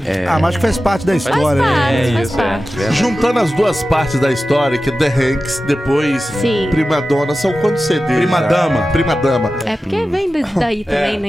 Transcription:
0.23 harp F#2 B3 D#4
0.29 harp F#4
0.34 cello section F#2
0.73 viola section B3, violin section B4 D#5
1.13 viola section B3, violin section B4 D#5
1.35 harp F#2
1.39 harp A#3
1.44 harp E4
1.48 cello section F#2, harp F#4
1.92 viola section C#4, violin section A#4 E5
2.33 viola section C#4, violin section A#4 E5
2.75 harp B2, clarinet F#4, oboe B4, flute section F#5
2.95 harp F#3, clarinet D#4
3.15 harp D#4
3.35 harp B4
3.55 clarinet F#4, harp D#5
3.75 harp F#4, clarinet A#4
3.94 harp B2, clarinet G#4, flute section C#5
4.15 harp B3, clarinet F#4
4.35 clarinet E4, harp G#4
4.54 harp C#5
4.74 harp G#5
4.94 harp C#5
5.14 harp A#2, clarinet G#4, oboe A#4
5.34 harp A#3, clarinet F#4
5.54 harp F#4
5.73 harp C#5
5.92 clarinet A#4, harp F#5
6.12 clarinet C#5, harp C#5
6.31 harp B2, oboe B4, clarinet B4, flute section D#5
6.52 harp F#3, clarinet A#4
6.72 harp F#4, clarinet G#4
6.91 harp D#5
7.12 harp F#5
7.31 harp B4
7.49 harp D#3, oboe D#4, clarinet A#4, flute section F#5
7.71 harp A#3
7.90 harp F#4
8.09 clarinet C#5, harp D#5
8.29 clarinet D#5, harp F#5
8.48 harp A#4
8.67 harp E2, oboe E4, clarinet C#5, flute section G#5
8.88 harp B2
9.07 harp E4, clarinet B4
9.27 harp B4
9.48 clarinet G#4, harp E5

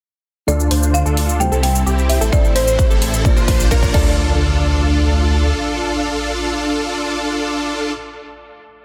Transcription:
0.47 detuned saw bass D2, felt piano D3 A3 D4 F4 D5, supersaw synth D4 F4 A4, synth pluck A4, marimba D5, riser, shaker
0.60 shaker
0.71 detuned saw bass D2, supersaw synth D4 F4 C5, synth pluck C5, open hi-hat
0.83 shaker
0.94 marimba F5, shaker
1.05 detuned saw bass D2, supersaw synth D4 F4 A4, synth pluck A4, shaker
1.17 open hi-hat
1.29 shaker
1.39 felt piano C3 G3 C4 E4 C5, marimba G5, shaker
1.52 detuned saw bass C2, supersaw synth C4 E4 A4, synth pluck A4, shaker
1.63 marimba G5, open hi-hat
1.75 shaker
1.86 detuned saw bass C2, supersaw synth C4 E4 G4, synth pluck G4, shaker
1.98 shaker
2.09 marimba E5, open hi-hat
2.21 detuned saw bass A1, supersaw synth C4 E4 A4, synth pluck A4, shaker
2.32 detuned saw bass A1, felt piano A2 A3 C4 E4 C5, supersaw synth C4 E4 A4, synth pluck A4, marimba D5, kick, shaker
2.45 shaker
2.55 detuned saw bass A1, supersaw synth C4 E4 C5, marimba C5, synth pluck C5, open hi-hat
2.68 shaker
2.79 kick, shaker
2.90 detuned saw bass A1, supersaw synth C4 E4 A4, synth pluck A4, shaker
3.02 open hi-hat
3.14 shaker
3.24 felt piano A#2 A#3 D4 F4 D5, kick, shaker
3.36 detuned saw bass A#1, supersaw synth D4 F4 C5, synth pluck C5, shaker
3.48 kick, open hi-hat
3.60 shaker
3.71 detuned saw bass A#1, supersaw synth D4 F4 A#4, synth pluck A#4, kick, shaker
3.83 kick, shaker
3.92 detuned saw bass D2, felt piano A3 D4 F4 D5, supersaw synth D4 F4 A4, synth pluck A4, marimba D5, kick, crash, impact

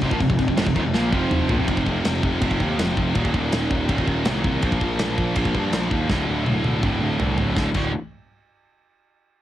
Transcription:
0.01 picked electric bass F1, distorted electric guitar F2 C3, kick, crash
0.11 picked electric bass A#1, distorted electric guitar A#2 F3, kick
0.20 picked electric bass F1, distorted electric guitar F2 C3, kick, crash
0.30 picked electric bass F1, distorted electric guitar F2 C3, kick
0.39 picked electric bass F1, distorted electric guitar F2 C3, kick, crash
0.48 picked electric bass F1, distorted electric guitar F2 C3, kick
0.56 picked electric bass F1, distorted electric guitar F2 C3, snare, crash
0.66 picked electric bass F1, distorted electric guitar F2 C3, kick
0.75 picked electric bass D#1, distorted electric guitar D#2 A#2, kick, crash
0.85 picked electric bass F1, distorted electric guitar F2 C3
0.94 picked electric bass A#1, distorted electric guitar A#2 F3 A#3, snare
1.13 picked electric bass F1, distorted electric guitar F2 C3 F3, kick
1.31 mid tom
1.49 picked electric bass A#1, distorted electric guitar A#2 F3, floor tom
1.59 picked electric bass F1, distorted electric guitar F2 C3
1.68 picked electric bass F1, distorted electric guitar F2 C3 F3, kick, ride bell
1.77 distorted electric guitar F2 C3, kick
1.83 picked electric bass F1, distorted electric guitar F2 C3, kick
1.91 distorted electric guitar F2 C3
1.98 distorted electric guitar F2 C3
2.05 picked electric bass F1, distorted electric guitar F2 C3, snare, ride bell
2.14 distorted electric guitar F2 C3
2.22 picked electric bass F1, distorted electric guitar F2 C3, kick
2.30 distorted electric guitar F2 C3
2.38 picked electric bass F1, distorted electric guitar F2 C3, kick, ride bell
2.42 distorted electric guitar C3 F3
2.46 distorted electric guitar F2 C3
2.51 distorted electric guitar F2 C3, kick
2.60 picked electric bass D#2, distorted electric guitar F2 C3, kick
2.70 distorted electric guitar F2 C3
2.77 picked electric bass F1, distorted electric guitar F2 C3, snare, ride bell
2.84 distorted electric guitar F2 C3
2.92 distorted electric guitar F2 C3
2.97 picked electric bass F1, distorted electric guitar F2 C3, kick
3.08 distorted electric guitar F2 C3
3.15 picked electric bass D#1, distorted electric guitar D#2 A#2 D#3, kick, ride bell
3.24 distorted electric guitar D#2 A#2, kick
3.31 picked electric bass D#1, distorted electric guitar D#2 A#2, kick
3.39 distorted electric guitar D#2 A#2
3.47 distorted electric guitar D#2 A#2
3.52 picked electric bass D#1, distorted electric guitar D#2 A#2, snare, ride bell
3.63 distorted electric guitar D#2 A#2
3.70 picked electric bass D#1, distorted electric guitar D#2 A#2, kick
3.77 distorted electric guitar D#2 A#2
3.85 distorted electric guitar D#2 A#2, kick, ride bell
3.89 picked electric bass D#1, distorted electric guitar D#2 A#2 D#3
3.98 distorted electric guitar D#2 A#2, kick
4.08 picked electric bass D#1, distorted electric guitar D#2 A#2, kick
4.15 distorted electric guitar D#2 A#2
4.23 distorted electric guitar D#2 A#2, snare, ride bell
4.27 picked electric bass C2
4.31 distorted electric guitar D#2 A#2
4.39 distorted electric guitar D#2 A#2
4.44 picked electric bass C2, distorted electric guitar A#2, kick
4.48 distorted electric guitar D#2
4.55 distorted electric guitar D#2 A#2
4.62 picked electric bass A#1, distorted electric guitar A#2 F3 A#3, kick, ride bell
4.71 distorted electric guitar A#2 F3, kick
4.79 picked electric bass A#1, distorted electric guitar A#2 F3, kick
4.86 distorted electric guitar A#2 F3
4.93 distorted electric guitar A#2 F3
4.99 picked electric bass A#1, distorted electric guitar A#2 F3, snare, ride bell
5.10 distorted electric guitar A#2 F3
5.16 picked electric bass A#1, distorted electric guitar A#2 F3, kick
5.25 distorted electric guitar A#2 F3
5.33 picked electric bass A#1, distorted electric guitar A#2 F3, kick, ride bell
5.38 distorted electric guitar A#2 F3 A#3
5.45 distorted electric guitar A#2 F3, kick
5.55 picked electric bass G2, distorted electric guitar A#2 F3, kick
5.64 distorted electric guitar A#2 F3
5.71 picked electric bass A#1, distorted electric guitar A#2 F3, snare, ride bell
5.79 distorted electric guitar A#2 F3
5.87 picked electric bass D#2, distorted electric guitar A#2 F3, kick
5.95 distorted electric guitar A#2 F3
6.03 distorted electric guitar A#2 F3
6.10 picked electric bass D1, distorted electric guitar D2 A2 D3, kick, snare
6.17 distorted electric guitar D2 A2
6.25 distorted electric guitar D2 A2
6.29 picked electric bass D1
6.33 distorted electric guitar D2 A2
6.40 distorted electric guitar D2 A2
6.46 picked electric bass D1, distorted electric guitar D2 A2, high tom
6.55 distorted electric guitar D2 A2
6.63 picked electric bass D1, distorted electric guitar D2 A2, high tom
6.69 distorted electric guitar D2 A2
6.79 distorted electric guitar D2 A2
6.83 picked electric bass D1, distorted electric guitar D2 A2 D3, kick, mid tom
6.94 distorted electric guitar D2 A2
7.01 picked electric bass D1, distorted electric guitar D2 A2
7.10 distorted electric guitar D2 A2
7.17 picked electric bass C2, distorted electric guitar D2 A2, floor tom
7.24 distorted electric guitar D2 A2
7.33 distorted electric guitar D2 A2
7.38 picked electric bass D1, distorted electric guitar D2 A2, floor tom
7.47 distorted electric guitar D2 A2
7.56 picked electric bass D1, distorted electric guitar D2 A2 D3, kick, snare
7.74 picked electric bass D1, distorted electric guitar D2 A2 D3, kick, crash

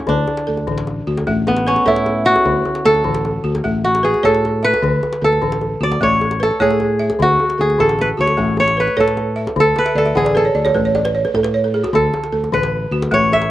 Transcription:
Already playing: kora C#4 E4
0.07 fingered electric bass D2, balafon D3, kora D4, djembe bass
0.27 djembe tone
0.37 djembe slap
0.47 fingered electric bass D2, balafon A4
0.57 djembe tone
0.67 fingered electric bass A1, balafon D3, djembe bass
0.78 djembe slap
0.87 djembe tone
1.07 fingered electric bass D2, balafon F#4
1.17 djembe slap, djembe tone
1.27 fingered electric bass A1, balafon A3 E5, djembe bass
1.47 kora B3, djembe slap, djembe tone
1.57 djembe slap
1.67 kora C#4, balafon B4
1.76 djembe tone
1.86 fingered electric bass A2, kora E4, balafon A4 C#5, djembe bass
1.96 djembe slap
2.06 djembe tone
2.25 kora F#4, balafon E5
2.36 djembe slap, djembe tone
2.45 fingered electric bass D2, balafon D3, djembe bass
2.65 djembe tone
2.75 djembe slap
2.85 fingered electric bass D2, balafon A4, kora A4
2.95 djembe tone
3.04 fingered electric bass A1, balafon D3, djembe bass
3.15 djembe slap
3.25 djembe tone
3.44 fingered electric bass D2, balafon F#4, djembe slap
3.55 djembe slap, djembe tone
3.64 fingered electric bass A1, balafon A3 E5, djembe bass
3.84 kora F#4, djembe slap
3.95 djembe slap
4.03 kora G#4, balafon B4
4.14 djembe tone
4.23 fingered electric bass A2, balafon A4 C#5, kora A4, djembe bass
4.35 djembe slap
4.45 djembe tone
4.63 kora B4, balafon E5
4.74 djembe slap, djembe tone
4.82 fingered electric bass D2, balafon D3, djembe bass
5.03 djembe tone
5.13 djembe slap
5.22 fingered electric bass D2, balafon A4, kora A4
5.33 djembe tone
5.41 fingered electric bass A1, balafon D3, djembe bass
5.52 djembe slap
5.61 djembe tone
5.80 fingered electric bass D2, balafon F#4, kora D5
5.92 djembe slap, djembe tone
6.00 fingered electric bass A1, balafon A3 E5, kora C#5, djembe slap, djembe bass
6.11 djembe slap
6.21 djembe tone
6.31 djembe slap
6.40 kora A4, balafon B4
6.51 djembe tone
6.60 fingered electric bass A2, balafon A3 C#5, kora G#4, djembe bass
6.71 djembe slap
6.80 djembe slap, djembe tone
6.99 balafon E5
7.10 djembe slap, djembe tone
7.19 fingered electric bass D2, balafon D3, kora F#4, djembe bass
7.40 djembe tone
7.50 djembe slap
7.58 fingered electric bass D2, kora G#4, balafon A4
7.70 djembe tone
7.78 fingered electric bass A1, balafon D3, kora A4, djembe bass
7.89 djembe slap
7.99 kora B4, djembe tone
8.17 fingered electric bass D2, balafon F#4, kora C#5, djembe slap
8.27 djembe slap, djembe tone
8.37 fingered electric bass A1, balafon A3 E5, djembe bass
8.57 kora C#5, djembe slap, djembe tone
8.68 djembe slap
8.77 balafon B4, kora B4
8.87 djembe tone
8.97 fingered electric bass A2, balafon A4 C#5, kora A4, djembe bass
9.08 djembe slap
9.17 djembe tone
9.36 balafon E5
9.47 djembe slap, djembe tone
9.56 fingered electric bass D2, balafon D3, djembe bass
9.60 kora A4
9.76 kora B4, djembe tone
9.85 balafon E5, djembe slap
9.95 fingered electric bass D2, kora A4, balafon D5
10.05 balafon E5, djembe tone
10.15 fingered electric bass A1, balafon D3 F#5, kora G#4, djembe bass
10.25 balafon D5, djembe slap
10.35 kora A4, balafon B4, djembe tone
10.45 balafon C#5
10.55 fingered electric bass D2, balafon D5, djembe slap
10.65 balafon C#5, djembe slap, djembe tone
10.74 fingered electric bass A1, balafon A3 B4, djembe bass
10.85 balafon C#5
10.95 balafon D5, djembe slap, djembe tone
11.05 balafon B4, djembe slap
11.15 balafon C#5
11.25 balafon B4, djembe tone
11.34 fingered electric bass A2, balafon A4, djembe bass
11.43 balafon B4, djembe slap
11.54 balafon C#5
11.64 balafon A4
11.74 balafon G#4
11.84 balafon F#4, djembe slap, djembe tone
11.93 fingered electric bass D2, balafon D3, kora A4, djembe bass
12.14 djembe tone
12.24 djembe slap
12.32 fingered electric bass D2, balafon A4
12.44 djembe tone
12.52 fingered electric bass A1, balafon D3, kora B4, djembe bass
12.63 djembe slap
12.91 fingered electric bass D2, balafon F#4, djembe slap
13.02 djembe slap, djembe tone
13.11 fingered electric bass A1, balafon A3 E5, kora C#5, djembe bass
13.32 kora E5, djembe slap, djembe tone
13.42 djembe slap

